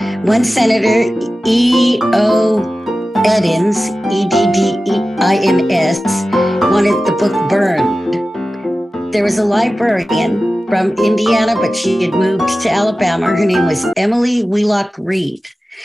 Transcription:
upright piano
Already playing: G1 G2 F5
0.27 A1 A2
0.55 C2 C3
0.85 A#2 A#4 A#5
1.15 F3 A#3 D4
1.43 F2
1.72 F3 A#3 D4 C5 C6
2.01 A#2 D5 D6
2.29 F3 A#3 D4 C5 C6
2.57 F2
2.86 F3 A#3 D4 A#4 A#5
3.15 G2 A4 A5
3.46 G3 B3 D4
3.75 D2
4.03 G3 B3 D4 G4 G5
4.32 G2 F4 F5
4.61 G3 B3 D4
4.89 D2
5.18 G3 B3 D4 G4 G5
5.47 C3 A#4 A#5
5.77 G3 C4 E4
6.05 G2
6.33 F#1 F#2 C5 C6
6.61 F2 D5 D6
6.90 A3 C4 D#4 C5 C6
7.05 A#4 A#5
7.19 C2
7.33 A4 A5
7.49 A3 C4 D#4 G4 G5
7.78 F2 A4 A5
8.06 F3 C4 F4
8.34 C2
8.63 F3 C4 F4
8.94 F2
9.23 D#1 D#2
9.52 D1 D2
9.80 C2
10.09 D2 A#4 A#5
10.40 F3 A#3 F4
10.68 D2
10.98 F3 A#3 F4 C5 C6
11.26 D#2 D5 D6
11.55 G3 A#3 D#4 C5 C6
11.84 A#2
12.12 G3 A#3 D#4 A#4 A#5
12.39 E2 C#5 C#6
12.70 E3 A#3 G4
12.98 E2
13.26 E3 A#3 G4 E5 E6
13.54 F2 G5 G6
13.83 D#3 A3 F4 F5 F6

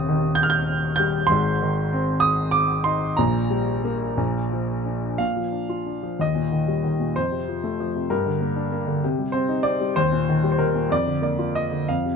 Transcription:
grand piano
Already playing: D#1 D#2 C3 D#6
0.09 D#3
0.35 G6
0.43 F6
0.50 G6
0.96 G3 G6
1.27 G#1 G#2 C6
1.62 D#3
1.93 C4
2.20 D#6
2.51 D6
2.84 D#4 C6
3.17 A#1 A#2 A#5
3.50 G3
3.84 A#3
4.17 A#1 A#2
4.52 F3
4.86 D4
5.18 A#2 F5
5.37 F3
5.52 D4
5.69 F4
5.86 D4
6.03 F3
6.19 D#2 D#5
6.35 A#2
6.52 D#3
6.68 G3
6.84 D#3
7.00 A#2
7.16 F2 C5
7.32 C3
7.49 F3
7.64 A3
7.80 F3
7.96 C3
8.10 G2 A#4
8.26 D3
8.41 A#3
8.56 D4
8.72 A#3
8.87 D3
9.04 C3
9.19 G3
9.32 C4 C5
9.49 D#4
9.63 C4 D5
9.81 G3
9.96 D#2 C5
10.12 A#2
10.29 D#3
10.43 G3
10.52 C5
10.58 D#3 A#4
10.74 A#2
10.90 F2 D5
11.06 D3
11.22 A#3 D5
11.39 F4
11.55 D#5
11.71 D3
11.88 F2 F5
12.05 C3

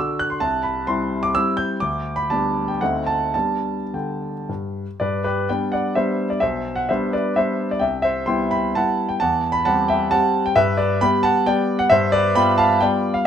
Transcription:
grand piano
Already playing: D3 D4 E6
0.00 F#4
0.19 F#6
0.30 C6
0.40 C2 A5
0.63 B5
0.87 G3 C4 E4 C6
1.23 D6
1.35 G3 C4 E4 E6
1.57 G6
1.80 D2 D6
2.16 B5
2.30 G3 B3 D4 A5
2.68 G5
2.81 D2 A3 C4 D#4 F#5
3.07 A5
3.34 G3 B3 D4 A5
3.94 D3 G5
4.49 G2
5.00 G2 B4 D5
5.24 G4 B4
5.49 G3 B3 D4 D5 G5
5.72 D5 F#5
5.95 G3 B3 D4 C5 E5
6.30 D5
6.40 B1 C5 E5
6.76 F#5
6.89 G3 B3 D4 C5 E5
7.13 B4 D5
7.36 G3 B3 D4 C5 E5
7.71 D5
7.79 C2 E5 G5
8.02 C5 E5
8.26 G3 B3 E4 G5 C6
8.51 G5 B5
8.75 G3 B3 E4 F#5 A5
9.09 G5
9.20 E2 F#5 A5
9.52 B5
9.65 G3 C4 G4 F#5 A5
9.88 E5 G5
10.10 G3 C4 G4 F#5 A5
10.46 G5
10.56 G2 B4 E5
10.77 B4 D5
11.01 G3 B3 G4 G5 B5
11.23 F#5 A5
11.46 G3 B3 G4 D5 G5
11.79 F#5
11.90 G2 C5 E5
12.12 B4 D5
12.35 G3 B3 F4 G5 B5
12.58 F5 A5
12.81 G3 B3 F4 D5 G5
13.14 F5

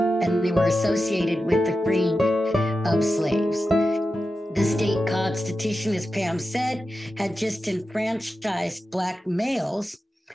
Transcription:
nylon-string guitar
Already playing: A3 F4 F5
0.27 A3 F4
0.57 A2 C#5
0.88 A3 E4
1.20 A3 E4
1.52 A3 E4 A4
1.86 A3 E4
2.20 A3 E4 C#5
2.54 A2 D5
2.92 G#3 E4
3.31 G#3 E4
3.71 G#3 E4 E5
4.14 G#3 E4
4.57 A2 G#3 E4
4.72 C#4
4.80 E4
4.88 A4
4.96 C#5

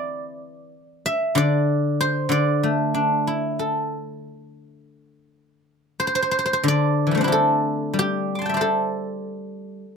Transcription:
guzheng
Already playing: E3 C4 E4 D5 E5 G5
1.06 E5
1.35 D3 D5
2.01 C5
2.29 D3 D5
2.63 A3
2.94 D4
3.27 E4
3.49 C#5
3.59 A4
3.77 C5
6.00 C5
6.07 C5
6.15 C5
6.22 C5
6.31 C5
6.39 C5
6.46 C5
6.53 C5
6.63 D3
6.68 D5
7.07 E3
7.11 G3 A3
7.17 C4 D4
7.24 E4 G4
7.32 A4
7.94 G3
7.99 G4
8.35 C6 D6
8.42 A5
8.46 E5 G5
8.54 C5 D5
8.61 A4

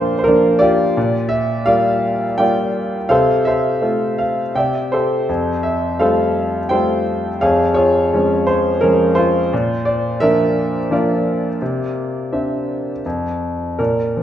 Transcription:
grand piano
Already playing: A#2 F3 A#3 D4 F4 A#4 C5 D5 F5
0.19 C5
0.24 F3 A#3 A#4
0.28 D4
0.59 F4 G4 D5
0.97 A#2
1.29 E5
1.66 G3 A#3 F4 D5 F5
2.38 G3 A#3 F4 D5 G5
3.09 C3 A4 C5 F5
3.45 A4 C5 E5
3.81 A3 C4 F4
4.18 F5
4.55 C3 D5 E5 G5
4.92 G4 A4 C5
5.29 F2
5.63 E5
5.99 G3 A3 F4 A4 C5 F5
6.69 G3 A3 F4 C5 G5
7.41 F2 G#4 C#5 F5
7.74 F4 G#4 C#5
8.13 F3 G#3 C#4
8.47 C5
8.81 F3 G#3 C#4 A#4
9.15 F4 C5
9.53 A#2
9.85 D5
10.20 F3 A#3 D4 A#4 E5
10.91 F3 A#3 D4 F4 A#4 D5
11.62 C3
12.32 C4 D4 E5
13.06 F2
13.79 A#2 A#4
14.17 F3

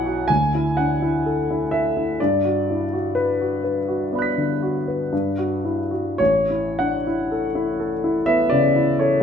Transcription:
grand piano
Already playing: B1 E4 F#4 F#5 G#5
0.06 F#4
0.28 D2 G#5
0.55 E4
0.77 D4 F#5
1.02 E4
1.26 A4
1.50 E4
1.71 A4 E5
1.97 E4
2.20 G2 D5
2.45 F#4
2.70 E4
2.93 F#4
3.15 B4
3.41 F#4
3.64 B4
3.88 F#4
4.12 B3 D5 B5
4.19 F#6 B6
4.38 D3
4.63 F#4
4.88 B4
5.12 G2
5.38 F#4
5.65 E4
5.91 F#4
6.18 A1 C#5
6.50 E4
6.79 D4 F#5
7.07 E4
7.32 A4
7.55 E4
7.80 A4
8.04 E4
8.26 B3 E5
8.49 C#3 D5
8.76 E4
8.99 A4 C#5

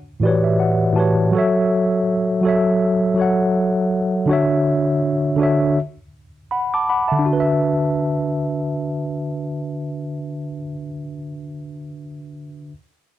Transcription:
tine electric piano
0.20 A2 E3 F#4 D5
0.24 G4 B4 C#5
0.44 E5
0.60 F#5
0.93 A2 E3 F#4 A5
0.97 G4 B4 C#5
1.31 F#3 F#4 A4
1.37 C#5 E5
2.41 F#3 F#4 A4
2.46 C#5 E5
3.14 F#3 F#4 A4
3.20 C#5 F#5
4.26 D3 D4 F#4
4.31 C#5 E5
5.36 D3 D4 F#4
5.41 C#5 E5
6.51 F#5 B5
6.74 A5 D6
6.89 F#5 B5
7.08 D3 E5 A5
7.19 D4
7.26 F#4
7.33 B4
7.40 E5

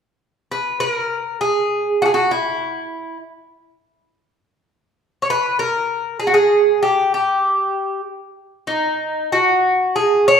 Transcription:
bouzouki
0.52 B4
0.80 A#4
1.41 G#4
2.02 F#4 G#4
2.14 F#4
2.31 E4
5.22 C#5
5.30 B4
5.59 A#4
6.20 G#4
6.27 F#4
6.34 G#4
6.83 G4
7.14 G4
8.67 D#4
9.32 F#4
9.96 G#4
10.28 C#5

